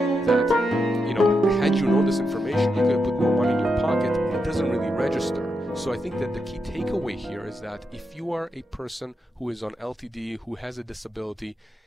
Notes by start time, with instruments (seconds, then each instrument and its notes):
Already playing: nylon-string guitar F3 C#4 D#4 A4, cello C#4, steel pan C#5
0.26 cello B3, nylon-string guitar C#4 D#4 A4, steel pan B4
0.51 cello A#3, steel pan A#4
0.71 nylon-string guitar A#2 G#3 C#4 E4
1.17 nylon-string guitar G#3 C#4 E4, cello G#3, steel pan G#4
1.40 cello G3, steel pan G4
1.62 nylon-string guitar D#3 G3 C#4 E4
1.86 nylon-string guitar G3 C#4 E4
2.52 nylon-string guitar G#2 F3 B3 D#4
2.75 nylon-string guitar F3 B3 D#4
3.19 grand piano G#2 F3 B3, nylon-string guitar F3 B3 D#4
3.43 nylon-string guitar D#3, grand piano F5
3.65 grand piano D#5
3.87 nylon-string guitar F3 B3 D#4, grand piano C5
4.10 grand piano B4
4.31 nylon-string guitar F#2 E3 A#3 D#4, grand piano A#4
4.54 grand piano F#2 E3 A#3 C#4, nylon-string guitar E3 A#3 D#4
4.79 grand piano E4
4.99 nylon-string guitar E3 A#3 D#4, grand piano G#4
5.22 nylon-string guitar C#3, grand piano A#4
5.67 nylon-string guitar E3 A#3 D#4
6.11 nylon-string guitar G#2 F3 B3 D#4
6.77 grand piano G#2 F3 B3, nylon-string guitar F3 B3 D#4
7.01 nylon-string guitar D#3
7.23 nylon-string guitar F3 B3 D#4, grand piano F5
7.48 grand piano D#5
7.68 nylon-string guitar E3 A#3 D#4, grand piano C5
7.90 nylon-string guitar F#2, grand piano F#2 E3 A#3 C#5
8.14 grand piano B4
8.38 grand piano A#4
8.59 nylon-string guitar E3 A#3 D#4, grand piano A#4
8.80 nylon-string guitar C#3
9.02 nylon-string guitar E3 A#3 D#4
9.48 nylon-string guitar E3 A#3 D#4